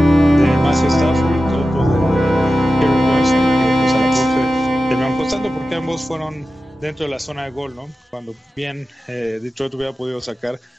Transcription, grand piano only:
0.00 1.93 E1 medium
0.00 1.93 E2 medium
0.00 0.91 E3 medium
0.00 0.41 G3 medium
0.43 1.44 G3 medium
0.93 1.94 E3 soft
1.45 1.96 G3 medium
1.79 6.54 C2 medium
1.86 6.58 G2 medium
1.94 6.61 C3 medium
2.01 6.65 E3 medium
2.08 6.69 G3 soft
2.15 6.72 B4 medium

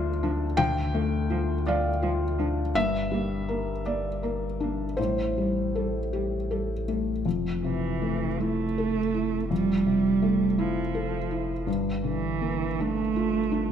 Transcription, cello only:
0.23 0.31 F3 medium
0.57 0.65 F3 medium
0.93 1.01 F3 medium
1.31 1.39 F3 medium
1.67 1.75 F3 medium
2.03 2.11 F3 medium
2.39 2.47 F3 medium
2.76 2.84 A#3 medium
3.13 3.21 A#3 medium
3.49 3.57 A#3 medium
3.86 3.94 A#3 medium
4.23 4.31 A#3 medium
4.63 4.71 A#3 soft
5.02 5.10 G3 medium
5.41 5.49 G3 soft
5.78 5.86 G3 soft
6.15 6.23 G3 medium
6.51 6.59 G3 medium
6.89 6.97 G3 soft
7.64 8.42 E3 medium
8.40 9.50 A3 medium
9.50 10.62 G3 medium
10.60 11.68 F3 medium
12.06 12.83 E3 medium
12.81 13.71 A3 medium

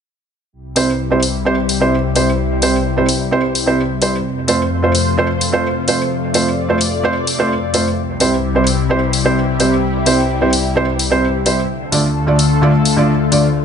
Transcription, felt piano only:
0.76 0.89 C3 medium
0.76 0.89 G3 medium
0.76 0.89 C4 medium
0.76 0.89 E4 medium
0.76 0.89 C5 medium
1.10 1.19 C3 medium
1.10 1.19 G3 medium
1.10 1.19 C4 medium
1.10 1.19 E4 medium
1.10 1.19 C5 medium
1.45 1.54 C3 medium
1.45 1.54 G3 medium
1.45 1.54 C4 medium
1.45 1.54 E4 medium
1.45 1.54 C5 loud
1.80 1.93 C3 medium
1.80 1.94 G3 medium
1.80 1.94 C4 medium
1.80 1.94 E4 medium
1.80 1.94 C5 medium
2.15 2.28 C3 medium
2.15 2.28 G3 medium
2.15 2.29 C4 medium
2.15 2.29 E4 medium
2.15 2.29 C5 medium
2.62 2.75 C3 medium
2.62 2.75 G3 medium
2.62 2.75 C4 medium
2.62 2.75 E4 medium
2.62 2.75 C5 medium
2.96 3.05 C3 medium
2.96 3.05 G3 medium
2.96 3.05 C4 medium
2.96 3.05 E4 medium
2.96 3.05 C5 medium
3.31 3.40 C3 medium
3.31 3.40 G3 medium
3.31 3.40 C4 medium
3.31 3.40 E4 medium
3.31 3.40 C5 loud
3.66 3.79 C3 medium
3.66 3.80 G3 medium
3.66 3.80 C4 medium
3.66 3.80 E4 medium
3.66 3.80 C5 medium
4.01 4.14 G3 medium
4.01 4.15 C4 medium
4.01 4.15 E4 medium
4.01 4.15 C5 medium
4.48 4.61 A3 medium
4.48 4.61 C4 medium
4.48 4.61 F4 medium
4.48 4.61 C5 medium
4.82 4.91 A3 medium
4.82 4.91 C4 medium
4.82 4.91 F4 medium
4.82 4.91 C5 medium
5.17 5.26 A3 medium
5.17 5.26 C4 medium
5.17 5.26 F4 medium
5.17 5.26 C5 loud
5.52 5.66 A3 medium
5.52 5.66 C4 medium
5.52 5.66 F4 medium
5.52 5.66 C5 medium
5.87 6.00 A3 medium
5.87 6.01 C4 medium
5.87 6.01 F4 medium
5.87 6.01 C5 medium
6.34 6.47 A3 medium
6.34 6.47 C4 medium
6.34 6.47 F4 medium
6.34 6.48 C5 medium
6.69 6.77 A3 medium
6.69 6.77 C4 medium
6.69 6.77 F4 medium
6.69 6.78 C5 medium
7.03 7.12 A3 medium
7.03 7.12 C4 medium
7.03 7.12 F4 medium
7.03 7.12 C5 loud
7.38 7.52 A3 medium
7.38 7.52 C4 medium
7.38 7.52 F4 medium
7.38 7.52 C5 medium
7.73 7.87 A3 medium
7.73 7.87 C4 medium
7.73 7.87 F4 medium
7.73 7.87 C5 medium
8.20 8.33 C3 medium
8.20 8.33 G3 medium
8.20 8.33 C4 medium
8.20 8.33 E4 medium
8.20 8.34 C5 medium
8.55 8.63 C3 medium
8.55 8.63 G3 medium
8.55 8.63 C4 medium
8.55 8.63 E4 medium
8.55 8.64 C5 medium
8.89 8.98 C3 medium
8.89 8.98 G3 medium
8.89 8.98 C4 medium
8.89 8.98 E4 medium
8.89 8.98 C5 loud
9.24 9.38 C3 medium
9.24 9.38 G3 medium
9.24 9.38 C4 medium
9.24 9.38 E4 medium
9.24 9.38 C5 loud
9.59 9.72 C3 medium
9.59 9.73 G3 medium
9.59 9.73 C4 medium
9.59 9.73 E4 medium
9.59 9.73 C5 medium
10.06 10.19 C3 medium
10.06 10.19 G3 medium
10.06 10.19 C4 medium
10.06 10.19 E4 medium
10.06 10.20 C5 medium
10.41 10.49 C3 medium
10.41 10.49 G3 medium
10.41 10.49 C4 medium
10.41 10.50 E4 medium
10.41 10.50 C5 medium
10.76 10.84 C3 medium
10.76 10.84 G3 medium
10.76 10.84 C4 medium
10.76 10.84 E4 medium
10.76 10.85 C5 loud
11.10 11.24 C3 medium
11.10 11.24 G3 medium
11.10 11.24 C4 medium
11.10 11.24 E4 medium
11.10 11.24 C5 medium
11.45 11.59 G3 medium
11.45 11.59 C4 medium
11.45 11.59 E4 medium
11.45 11.59 C5 medium
11.92 12.05 D3 medium
11.92 12.05 A3 medium
11.92 12.05 D4 medium
11.92 12.05 F4 medium
11.92 12.06 D5 medium
12.27 12.35 D3 medium
12.27 12.35 A3 medium
12.27 12.35 D4 medium
12.27 12.35 F4 medium
12.27 12.36 D5 medium
12.62 12.70 D3 medium
12.62 12.70 A3 medium
12.62 12.70 D4 medium
12.62 12.70 F4 medium
12.62 12.71 D5 loud
12.96 13.10 D3 medium
12.96 13.10 A3 medium
12.96 13.10 D4 medium
12.96 13.10 F4 medium
12.96 13.10 D5 loud
13.31 13.45 D3 medium
13.31 13.45 A3 medium
13.31 13.45 D4 medium
13.31 13.45 F4 medium
13.31 13.45 D5 medium

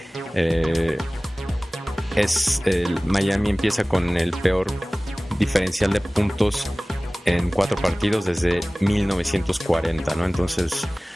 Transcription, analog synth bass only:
0.75 0.85 C#2 loud
1.13 1.21 G#1 loud
1.38 1.64 C#2 loud
1.62 1.70 B1 medium
1.87 1.95 C#2 medium
2.12 2.19 C#2 loud
2.23 2.38 E2 medium
2.36 2.44 C#2 medium
2.72 2.81 C#2 loud
3.10 3.18 G#1 loud
3.34 3.61 C#2 loud
3.59 3.67 B1 medium
3.84 3.91 C#2 loud
4.08 4.16 C#2 loud
4.19 4.34 E2 medium
4.33 4.41 C#2 medium
4.69 4.78 C#2 loud
5.07 5.14 G#1 loud
5.31 5.57 C#2 loud
5.56 5.64 B1 medium
5.80 5.88 C#2 medium
6.05 6.13 C#2 loud
6.16 6.31 E2 medium
6.30 6.37 C#2 medium
6.65 6.75 C#2 loud
7.03 7.11 G#1 loud
7.28 7.36 C#2 loud
7.77 7.85 G#1 loud
7.88 7.98 G#1 loud
8.62 8.71 C#2 loud
9.00 9.08 G#1 loud
9.25 9.51 C#2 medium
9.49 9.57 B1 medium
9.74 9.82 C#2 loud
9.98 10.06 C#2 loud
10.10 10.24 E2 medium
10.23 10.31 C#2 medium
10.59 10.68 C#2 loud

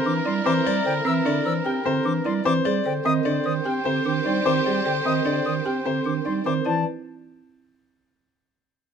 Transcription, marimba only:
0.00 0.12 C4 loud
0.05 0.32 D4 medium
0.25 0.52 E4 medium
0.45 0.72 C4 loud
0.65 0.92 A#4 medium
0.85 1.12 C5 medium
1.05 1.31 C4 loud
1.26 1.52 D4 loud
1.46 1.72 C5 medium
1.66 1.92 G4 medium
1.85 2.12 C4 loud
2.05 2.32 D4 medium
2.25 2.52 E4 medium
2.45 2.72 C4 loud
2.65 2.92 G#4 medium
2.86 3.12 C5 medium
3.06 3.32 C4 loud
3.26 3.52 D4 loud
3.46 3.72 C5 medium
3.65 3.92 G4 medium
3.86 4.12 C4 loud
4.05 4.32 D4 medium
4.26 4.52 D#4 medium
4.46 4.72 C4 loud
4.66 4.92 G#4 medium
4.85 5.12 C5 medium
5.05 5.32 C4 loud
5.25 5.51 D4 loud
5.46 5.72 C5 medium
5.66 5.92 G4 medium
5.86 6.12 C4 loud
6.06 6.32 D4 medium
6.25 6.52 D#4 medium
6.45 6.72 C4 medium
6.66 6.84 E4 medium

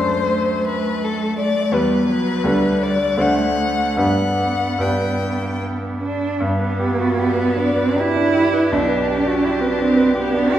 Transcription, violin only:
0.00 0.66 C5 medium
0.67 1.06 B4 medium
1.04 1.39 A4 medium
1.40 1.76 D5 medium
1.74 2.84 B4 medium
2.83 3.22 D5 medium
3.21 4.00 F#5 medium
4.00 4.83 F#5 medium
4.81 5.62 G5 soft
7.20 7.60 B4 soft
7.59 7.99 D5 soft
7.98 8.70 B4 soft
8.71 10.58 G4 soft

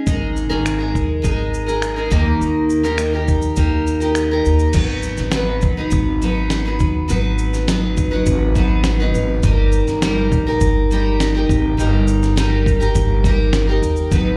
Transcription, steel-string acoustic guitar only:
0.06 0.49 G#3 medium
0.06 0.49 D#4 medium
0.06 0.49 G#4 medium
0.06 0.48 A#4 medium
0.49 0.80 G#2 medium
0.49 0.80 D#3 medium
0.49 0.80 G#3 medium
0.49 0.79 D#4 medium
0.49 0.78 G#4 medium
0.49 0.77 A#4 medium
0.79 1.21 G#3 soft
0.79 1.22 D#4 soft
0.79 1.23 G#4 medium
0.79 1.23 A#4 medium
1.22 1.67 G#3 medium
1.22 1.68 D#4 medium
1.22 1.66 G#4 medium
1.22 1.65 A#4 medium
1.66 1.97 G#3 soft
1.66 1.96 D#4 soft
1.66 1.96 G#4 soft
1.66 1.95 A#4 medium
1.96 2.10 G#3 soft
1.96 2.10 D#4 soft
1.96 2.11 G#4 soft
1.96 2.11 A#4 medium
2.10 2.84 D#3 medium
2.10 2.83 A#3 medium
2.10 2.84 D#4 medium
2.10 2.83 G4 medium
2.10 2.82 A#4 medium
2.83 3.14 D#3 medium
2.83 3.14 A#3 medium
2.83 3.14 D#4 medium
2.83 3.13 G4 medium
2.83 3.12 A#4 medium
3.13 3.56 D#4 soft
3.13 3.56 G4 medium
3.13 3.57 A#4 medium
3.56 4.01 A#3 medium
3.56 4.01 D#4 medium
3.56 4.00 G4 medium
3.56 3.99 A#4 medium
4.00 4.31 D#4 soft
4.00 4.31 G4 soft
4.00 4.30 A#4 medium
4.31 4.74 D#4 soft
4.31 4.75 G4 medium
4.31 4.75 A#4 medium
4.74 5.32 F#3 medium
4.74 5.33 B3 medium
4.74 5.34 D#4 medium
4.74 5.34 B4 medium
5.33 5.77 F#3 medium
5.33 5.77 B3 medium
5.33 5.76 D#4 medium
5.33 5.76 B4 medium
5.77 6.20 F#3 soft
5.77 6.22 B3 soft
5.77 6.21 D#4 soft
5.77 6.21 B4 medium
6.22 6.65 F#3 medium
6.22 6.66 B3 medium
6.22 6.64 D#4 medium
6.22 6.64 B4 medium
6.65 7.07 F#3 soft
6.65 7.08 B3 medium
6.65 7.08 D#4 medium
6.65 7.09 B4 medium
7.08 7.66 F#3 medium
7.08 7.66 B3 medium
7.08 7.68 D#4 medium
7.08 7.68 B4 medium
7.67 8.12 F#3 medium
7.67 8.12 B3 medium
7.67 8.10 D#4 medium
7.67 8.10 B4 medium
8.11 8.54 F#3 medium
8.11 8.55 B3 medium
8.11 8.55 D#4 medium
8.11 8.55 B4 medium
8.56 9.00 F#3 medium
8.56 9.00 B3 medium
8.56 8.99 D#4 medium
8.56 8.98 B4 medium
9.00 9.43 F#3 medium
9.00 9.43 B3 medium
9.00 9.43 D#4 medium
9.00 9.44 B4 medium
9.43 10.01 G3 medium
9.43 10.02 D#4 medium
9.43 10.02 G4 medium
9.43 10.02 A#4 medium
10.02 10.46 G3 medium
10.02 10.46 D#4 medium
10.02 10.46 G4 medium
10.02 10.45 A#4 medium
10.47 10.91 D#4 soft
10.47 10.90 G4 medium
10.47 10.90 A#4 medium
10.91 11.34 G3 medium
10.91 11.35 D#4 medium
10.91 11.35 G4 medium
10.91 11.33 A#4 medium
11.35 11.77 D#4 soft
11.35 11.78 G4 medium
11.35 11.78 A#4 medium
11.77 12.35 G3 medium
11.77 12.36 D#4 medium
11.77 12.36 G4 medium
11.77 12.36 A#4 medium
12.36 12.80 G3 medium
12.36 12.80 D#4 medium
12.36 12.79 G4 medium
12.36 12.79 A#4 medium
12.80 13.24 D#4 soft
12.80 13.24 G4 medium
12.80 13.24 A#4 medium
13.24 13.68 G3 medium
13.24 13.69 D#4 medium
13.24 13.68 G4 medium
13.24 13.66 A#4 medium
13.67 14.11 D#4 soft
13.67 14.12 G4 medium
13.67 14.11 A#4 medium
14.12 14.36 F#3 medium
14.12 14.36 B3 medium
14.12 14.36 D#4 medium
14.12 14.36 B4 medium

